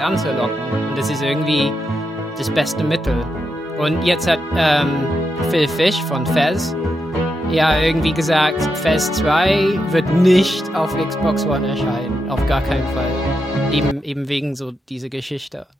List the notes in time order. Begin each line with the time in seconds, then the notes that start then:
Already playing: E3 E4 A4 C#5
0.14 A2 A3 C#4
0.42 A2 A3 E4
0.72 A2 A3 C#4
1.01 A2 A3 A4
1.59 A2 A3 C#4
1.88 A2 A3 E4
2.18 A2 E3 E4
2.47 A2 A3 C#4
2.76 A2 A3 E4
3.05 E2 E3 B3 E4 G#4 B4, taiko
3.35 E2 G#3 E4
3.93 E2 E3 B3
4.22 E2 G#3 B3
4.51 E2 E3 B3
4.80 E2 E3 B3
5.09 E2 G#3 B3
5.39 E2 E3 B3
5.68 E2 G#3 E4
6.26 E2 E3 B3
6.55 E2 G#3 B3
6.84 E2 E3 B3
7.13 E2 E3 B3
7.43 E2 G#3 B3
7.71 D2 D3 F#3 D4 F#4 A4 D5, taiko
8.00 D2 A3 D4
8.58 D2 D3 D4
8.88 D2 A3
9.17 D2 F#3 A3
9.46 D2 D3 D4
9.76 D2 A3
10.05 C#2 C#3 G#3 E4 G#4 C#5
10.34 C#2 C#4
10.92 C#2 C#3 E4
11.21 C#2 G#3 C#4
11.50 C#2 G#3
11.79 C#2 C#3 E4
12.09 C#2 G#3 C#4
12.37 C#2 C#3 E3 G#3 C#4 E4 G#4 C#5, taiko
12.67 C#2 C#3 C#4
13.25 C#2 C#3 E4
13.54 C#2 C#3 G#3 C#4
13.83 C#2 C#3 G#3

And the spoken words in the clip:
anzulocken. Und das ist irgendwie das beste Mittel. Und jetzt hat ähm, Phil Fish von Fez ja irgendwie gesagt, Fez 2 wird nicht auf Xbox One erscheinen. Auf gar keinen Fall. Eben, eben wegen so dieser Geschichte.